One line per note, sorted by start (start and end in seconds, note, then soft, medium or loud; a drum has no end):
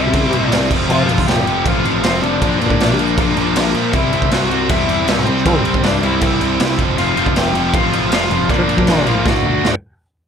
0.00 0.13 C2 medium
0.00 0.12 C3 medium
0.00 0.13 G3 medium
0.00 0.14 C4 loud
0.00 0.67 E4 medium
0.00 0.48 E5 loud
0.13 0.32 C2 medium
0.13 0.31 C3 medium
0.13 0.32 G3 loud
0.13 0.33 C4 loud
0.13 kick loud
0.13 crash medium
0.33 0.51 C2 medium
0.33 0.51 C3 medium
0.33 0.51 G3 medium
0.33 0.52 C4 medium
0.33 crash medium
0.48 0.70 C2 medium
0.48 0.67 D5 loud
0.52 0.70 C3 medium
0.52 0.70 G3 loud
0.52 0.70 C4 loud
0.52 snare loud
0.52 crash loud
0.71 0.89 F1 medium
0.71 0.88 F2 loud
0.71 0.89 C3 loud
0.71 0.90 F3 loud
0.71 kick loud
0.71 crash loud
0.89 1.08 F1 medium
0.89 1.07 F2 loud
0.89 1.08 C3 loud
0.89 1.09 F3 loud
0.89 1.25 F4 medium
0.89 1.29 F5 loud
0.89 crash medium
1.08 1.27 F1 medium
1.08 1.27 F2 medium
1.08 1.27 C3 medium
1.08 1.29 F3 medium
1.08 crash medium
1.18 kick loud
1.27 1.46 F1 medium
1.27 1.45 F2 medium
1.27 1.46 C3 medium
1.27 1.47 F3 medium
1.27 1.63 G4 medium
1.27 1.67 G5 loud
1.27 snare loud
1.27 crash medium
1.46 1.65 F1 medium
1.46 1.64 F2 medium
1.46 1.65 C3 medium
1.46 1.66 F3 loud
1.46 crash medium
1.65 2.02 A1 loud
1.65 1.83 F2 medium
1.65 1.83 C3 loud
1.65 1.84 F3 loud
1.65 2.01 F4 medium
1.65 2.05 F5 medium
1.65 kick loud
1.65 crash medium
1.84 2.02 F2 loud
1.84 2.03 C3 loud
1.84 2.04 F3 loud
1.84 crash medium
2.03 2.22 F1 medium
2.03 2.21 F2 medium
2.03 2.21 C3 loud
2.03 2.22 F3 loud
2.03 2.21 C4 medium
2.03 2.22 C5 medium
2.03 snare loud
2.03 crash medium
2.22 2.41 F1 medium
2.22 2.40 F2 loud
2.22 2.40 C3 medium
2.22 2.41 F3 loud
2.22 2.58 D4 medium
2.22 2.58 D5 loud
2.22 crash medium
2.41 2.60 A#1 loud
2.41 2.59 A#2 loud
2.41 2.60 F3 loud
2.41 2.60 A#3 loud
2.41 kick loud
2.41 crash medium
2.59 2.79 A#2 medium
2.59 2.79 F3 medium
2.59 2.80 A#3 medium
2.59 3.70 D4 medium
2.59 3.70 D5 loud
2.59 crash medium
2.70 kick medium
2.80 2.98 A#1 medium
2.80 2.97 A#2 medium
2.80 2.98 F3 medium
2.80 2.98 A#3 medium
2.80 snare loud
2.80 crash medium
2.98 3.17 A#1 medium
2.98 3.16 A#2 medium
2.98 3.17 F3 medium
2.98 3.17 A#3 loud
2.98 crash medium
3.17 3.36 A#1 medium
3.17 3.36 A#2 loud
3.17 3.36 F3 loud
3.17 3.37 A#3 loud
3.17 kick loud
3.17 crash medium
3.37 3.55 A#1 medium
3.37 3.55 A#2 medium
3.37 3.56 F3 medium
3.37 3.56 A#3 loud
3.37 crash medium
3.56 3.74 A#1 medium
3.56 3.74 A#2 medium
3.56 3.74 F3 medium
3.56 3.75 A#3 loud
3.56 snare loud
3.56 crash loud
3.74 3.92 A#2 medium
3.74 3.93 A#2 medium
3.74 3.93 F3 loud
3.74 3.93 A#3 loud
3.74 crash medium
3.93 4.12 C2 medium
3.93 4.13 C3 medium
3.93 4.13 G3 loud
3.93 4.13 C4 loud
3.93 4.29 E4 medium
3.93 4.32 E5 loud
3.93 kick loud
3.93 crash medium
4.13 4.31 C2 medium
4.13 4.31 C3 medium
4.13 4.32 G3 medium
4.13 4.32 C4 medium
4.13 crash medium
4.22 kick medium
4.31 4.50 C2 medium
4.31 4.49 C3 medium
4.31 4.49 G3 medium
4.31 4.50 C4 medium
4.31 4.67 F#4 medium
4.31 4.70 F#5 medium
4.31 snare loud
4.31 crash medium
4.50 4.68 C2 medium
4.50 4.68 C3 medium
4.50 4.69 G3 medium
4.50 4.70 C4 loud
4.50 crash medium
4.69 5.06 E2 loud
4.69 4.87 C3 medium
4.69 4.88 G3 loud
4.69 4.89 C4 loud
4.69 5.05 E4 medium
4.69 5.09 E5 loud
4.69 kick loud
4.69 crash medium
4.88 5.04 C3 loud
4.88 5.05 G3 medium
4.88 5.07 C4 loud
4.88 crash medium
5.06 5.26 C2 medium
5.06 5.25 C3 medium
5.06 5.25 G3 medium
5.06 5.27 C4 loud
5.06 5.43 C4 medium
5.06 5.45 C5 medium
5.06 snare loud
5.06 crash medium
5.26 5.45 C2 medium
5.26 5.44 C3 medium
5.26 5.44 G3 loud
5.26 5.45 C4 loud
5.26 crash medium
5.45 5.64 C2 loud
5.45 5.63 C3 medium
5.45 5.64 G3 loud
5.45 5.65 C4 loud
5.45 5.81 C4 medium
5.45 5.84 C5 medium
5.45 kick loud
5.45 crash medium
5.64 5.82 C3 medium
5.64 5.83 C3 medium
5.64 5.83 G3 loud
5.64 5.84 C4 medium
5.64 crash medium
5.74 kick medium
5.83 6.02 C2 loud
5.83 6.01 C3 medium
5.83 6.02 G3 loud
5.83 6.03 C4 medium
5.83 6.01 D4 medium
5.83 6.04 D5 medium
5.83 snare loud
5.83 crash medium
6.02 6.21 C2 medium
6.02 6.19 C3 medium
6.02 6.20 G3 loud
6.02 6.21 C4 loud
6.02 6.75 E4 medium
6.02 6.79 E5 loud
6.02 crash medium
6.20 6.40 C2 medium
6.20 6.38 C3 loud
6.20 6.39 G3 loud
6.20 6.39 C4 loud
6.20 kick loud
6.20 crash medium
6.39 6.59 C2 medium
6.39 6.57 C3 loud
6.39 6.58 G3 loud
6.39 6.59 C4 loud
6.39 crash medium
6.59 6.78 C2 medium
6.59 6.77 C3 medium
6.59 6.78 G3 loud
6.59 6.78 C4 loud
6.59 snare loud
6.59 crash loud
6.77 6.97 F1 medium
6.77 6.96 F2 loud
6.77 6.96 C3 loud
6.77 6.97 F3 loud
6.77 kick loud
6.77 crash medium
6.97 7.16 F1 medium
6.97 7.15 F2 medium
6.97 7.16 C3 loud
6.97 7.16 F3 loud
6.97 7.33 F4 medium
6.97 7.37 F5 medium
6.97 crash medium
7.16 7.35 F1 medium
7.16 7.33 F2 medium
7.16 7.34 C3 medium
7.16 7.35 F3 loud
7.16 crash medium
7.26 kick medium
7.34 7.54 F1 loud
7.34 7.52 F2 medium
7.34 7.53 C3 medium
7.34 7.54 F3 medium
7.34 7.72 G4 medium
7.34 7.75 G5 medium
7.34 snare loud
7.34 crash medium
7.54 7.73 F1 medium
7.54 7.73 F2 medium
7.54 7.73 C3 medium
7.54 7.74 F3 medium
7.54 crash medium
7.74 8.10 A1 loud
7.74 7.91 F2 loud
7.74 7.92 C3 loud
7.74 7.93 F3 loud
7.74 8.09 F4 medium
7.74 8.12 F5 medium
7.74 kick loud
7.74 crash loud
7.92 8.10 F2 medium
7.92 8.11 C3 loud
7.92 8.11 F3 loud
7.92 crash medium
8.12 8.30 F1 medium
8.12 8.29 F2 medium
8.12 8.30 C3 medium
8.12 8.31 F3 loud
8.12 8.48 F4 medium
8.12 8.50 F5 medium
8.12 snare loud
8.12 crash loud
8.30 8.48 F1 medium
8.30 8.49 F2 medium
8.30 8.49 C3 loud
8.30 8.49 F3 loud
8.30 crash medium
8.49 8.68 A#1 loud
8.49 8.67 A#2 loud
8.49 8.67 F3 loud
8.49 8.68 A#3 loud
8.49 9.03 D4 medium
8.49 9.09 D5 loud
8.49 kick loud
8.49 crash medium
8.68 8.86 A#2 medium
8.68 8.87 A#2 medium
8.68 8.87 F3 medium
8.68 8.87 A#3 loud
8.68 crash medium
8.78 kick medium
8.87 9.06 A#1 medium
8.87 9.05 A#2 medium
8.87 9.05 F3 medium
8.87 9.06 A#3 medium
8.87 snare loud
8.87 crash medium
9.06 9.25 A#1 medium
9.06 9.24 A#2 medium
9.06 9.24 F3 medium
9.06 9.25 A#3 loud
9.06 9.25 F4 medium
9.06 9.27 F5 loud
9.06 crash medium
9.25 9.44 D2 medium
9.25 9.43 D3 loud
9.25 9.44 A3 loud
9.25 9.44 D4 loud
9.25 9.76 F#4 medium
9.25 9.76 F#5 medium
9.25 kick loud
9.25 snare medium
9.44 9.63 D2 medium
9.44 9.62 D3 medium
9.44 9.62 A3 medium
9.44 9.63 D4 loud
9.63 9.76 D2 medium
9.63 9.76 D3 medium
9.63 9.76 A3 medium
9.63 9.76 D4 loud
9.63 snare loud